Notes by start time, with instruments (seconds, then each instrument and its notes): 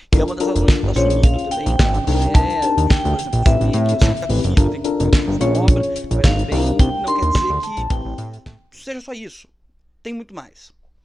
0.12 analog synth bass G1, fm electric piano D4 F4 A4 A#4, kick, closed hi-hat
0.28 closed hi-hat
0.40 fm electric piano D4 F4 A4 A#4, closed hi-hat
0.55 analog synth bass F1, closed hi-hat
0.68 kick, snare, clap
0.83 analog synth bass G1
0.96 analog synth bass A#1, fm electric piano C#4 F4 G#4 C5, vibraphone C#5, closed hi-hat
1.10 closed hi-hat
1.23 vibraphone F5, kick, closed hi-hat
1.39 closed hi-hat
1.51 vibraphone G5, closed hi-hat
1.66 analog synth bass A#1, closed hi-hat
1.79 analog synth bass G#1, kick, snare, clap
1.94 closed hi-hat
2.07 analog synth bass C2, fm electric piano D4 D#4 G4 A4, open hi-hat
2.14 fm electric piano A#4
2.22 closed hi-hat
2.34 analog synth bass C2, vibraphone A5, kick, closed hi-hat
2.50 closed hi-hat
2.62 fm electric piano D4 D#4 G4 A#4, closed hi-hat
2.77 analog synth bass D#2, closed hi-hat
2.90 vibraphone G5, kick, snare, clap
3.05 analog synth bass D2, closed hi-hat
3.19 closed hi-hat
3.33 analog synth bass A#1, closed hi-hat
3.46 analog synth bass A1, fm electric piano C4 E4 G4 B4, vibraphone E5, kick, closed hi-hat
3.61 analog synth bass A1, closed hi-hat
3.73 analog synth bass A2, closed hi-hat
3.89 closed hi-hat
4.02 analog synth bass A2, kick, snare, clap
4.17 closed hi-hat
4.29 analog synth bass A1, fm electric piano C4 E4 G4 B4, open hi-hat
4.44 analog synth bass F#1, closed hi-hat
4.57 analog synth bass G1, fm electric piano D4 F4 A4 A#4, kick, closed hi-hat
4.84 fm electric piano D4 F4 A4 A#4, closed hi-hat
5.00 analog synth bass F1, closed hi-hat
5.13 kick, snare, clap
5.28 analog synth bass G1
5.40 analog synth bass A#1, fm electric piano C#4 F4 G#4 C#5, vibraphone C#5, closed hi-hat
5.55 closed hi-hat
5.68 kick, closed hi-hat
5.83 closed hi-hat
5.96 closed hi-hat
6.11 analog synth bass A#1, closed hi-hat
6.24 analog synth bass G#1, vibraphone F5, kick, snare, clap
6.39 closed hi-hat
6.52 analog synth bass C2, fm electric piano D4 D#4 G4 A#4, open hi-hat
6.66 closed hi-hat
6.79 analog synth bass C2, vibraphone G5, kick, closed hi-hat
7.07 fm electric piano D4 D#4 G4 A#4, vibraphone C6, closed hi-hat
7.22 analog synth bass D#2, closed hi-hat
7.35 kick, snare, clap
7.50 analog synth bass D2
7.63 vibraphone A5, closed hi-hat
7.77 analog synth bass A#1, closed hi-hat
7.90 analog synth bass A1, fm electric piano C4 E4 G4 B4, vibraphone G5, kick, closed hi-hat
8.05 analog synth bass A1
8.18 analog synth bass A2, closed hi-hat
8.33 closed hi-hat
8.46 analog synth bass A2, kick, snare, clap
8.74 analog synth bass A1, fm electric piano C4 E4 G4 B4, open hi-hat
8.89 analog synth bass G1, closed hi-hat